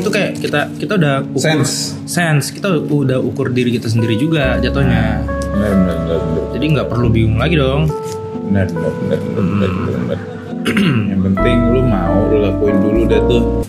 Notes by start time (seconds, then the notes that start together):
0.08 D#3 A#3 D4
0.95 D3 A3 C#4
2.69 D3 A3 C#4
3.99 B4
4.42 C#2 F#3 G3 B3 C#4 C#5
5.28 C#5
5.54 D5
5.72 E5
6.15 A4
7.03 D2 E3 F#3 C4
7.46 G4
7.89 A4
8.34 F3 A3 B3
8.76 B4
10.51 F3 A3 B3
11.37 F#1 G3 A#3 E4 E5
12.06 D4 D5
12.68 G3 A#3 C#4 E4 C#5, muted fingered electric bass stroke
12.95 A#1
13.11 A#3 A#4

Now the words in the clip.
tuh kayak kita kita udah ukur Sense. sense. Kita udah ukur diri kita sendiri juga jatuhnya. benar benar benar benar Jadi nggak perlu bingung lagi dong. Benar benar benar benar benar, benar, benar. yang penting lu mau lu lakuin dulu deh tuh